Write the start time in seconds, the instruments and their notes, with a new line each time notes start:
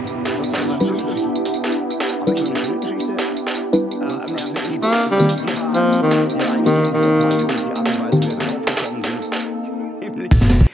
Already playing: ambient pad B3 D4 E4 G4, downlifter
0.07 tambourine
0.25 snare, tambourine
0.44 tambourine
0.54 snare
0.62 tambourine
0.80 synth stab G3 D4 E4 B4, tambourine
0.99 tambourine
1.17 tambourine
1.35 tambourine
1.45 closed hi-hat
1.54 tambourine
1.64 snare
1.72 tambourine
1.90 tambourine
2.00 snare
2.09 tambourine
2.27 synth stab G3 D4 E4 B4, tambourine
2.37 closed hi-hat
2.46 tambourine
2.55 snare
2.64 tambourine
2.82 tambourine
3.00 tambourine
3.18 snare, tambourine
3.37 tambourine
3.47 snare
3.55 tambourine
3.73 synth stab G3 D4 E4 B4, tambourine
3.91 tambourine
4.10 tambourine
4.28 tambourine
4.38 closed hi-hat
4.46 ambient pad A#3 C4 D#4 G4, tambourine
4.56 snare
4.64 tambourine
4.82 tenor saxophone A#3, tambourine
4.93 snare
5.01 tambourine
5.11 tenor saxophone G3
5.19 synth stab D#3 A#3 C4 G4, tambourine
5.29 closed hi-hat
5.38 tambourine
5.48 snare
5.56 tambourine
5.74 tenor saxophone F3, tambourine
5.93 tambourine
6.02 tenor saxophone D#3
6.11 snare, tambourine
6.29 tambourine
6.39 snare
6.48 tambourine
6.66 synth stab D#3 A#3 C4 G4, tenor saxophone D#3, tambourine
6.84 tambourine
6.94 tenor saxophone D#3
7.03 tambourine
7.21 tambourine
7.31 closed hi-hat
7.39 ambient pad A4, tambourine
7.49 snare
7.57 tambourine
7.75 tambourine
7.86 snare
7.94 tambourine
8.12 synth stab D#3 A#3 C4 G4, tambourine
8.22 closed hi-hat
8.30 tambourine
8.40 snare
8.49 tambourine
8.67 snare, tambourine
8.77 snare, tambourine
8.85 tambourine
9.04 snare, tambourine
9.22 tambourine
9.32 snare
9.40 tambourine
10.31 808-style bass E1, ambient pad B3 D4 E4 G4, kick, ride, tambourine, sub drop
10.41 snare
10.49 snare, ride, tambourine
10.61 kick